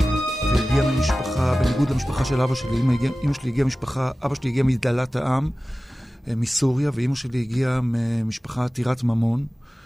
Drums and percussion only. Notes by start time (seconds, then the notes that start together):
0.00 kick, closed hi-hat
0.16 closed hi-hat
0.28 open hi-hat
0.42 closed hi-hat
0.55 kick, snare, closed hi-hat
0.70 closed hi-hat
0.81 open hi-hat
0.97 closed hi-hat
1.09 kick, closed hi-hat
1.24 closed hi-hat
1.36 open hi-hat
1.52 closed hi-hat
1.64 kick, snare, closed hi-hat
1.80 closed hi-hat
1.91 open hi-hat
2.06 closed hi-hat
2.18 kick, closed hi-hat
2.35 closed hi-hat
2.46 open hi-hat
2.61 closed hi-hat
2.73 kick, snare, closed hi-hat
2.89 closed hi-hat
3.00 open hi-hat
3.16 closed hi-hat
3.28 kick, closed hi-hat
3.42 closed hi-hat
3.55 open hi-hat
3.70 closed hi-hat
3.82 kick, snare, closed hi-hat
3.98 closed hi-hat
4.09 open hi-hat
4.24 closed hi-hat
4.36 kick, closed hi-hat
4.52 closed hi-hat
4.64 open hi-hat
4.78 closed hi-hat
4.91 kick, snare, closed hi-hat
5.07 closed hi-hat
5.17 open hi-hat
5.33 closed hi-hat
5.46 kick, closed hi-hat
5.60 closed hi-hat
5.72 open hi-hat
5.89 closed hi-hat
6.00 kick, snare
6.28 snare
6.43 snare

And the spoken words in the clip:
והגיעה ממשפחה, בניגוד למשפחה של אבא שלי, אמא, הגיע, אמא שלי הגיעה משפחה, אבא שלי הגיע מדלת העם אה, מסוריה, ואימא שלי הגיעה ממשפחה עתירת ממון.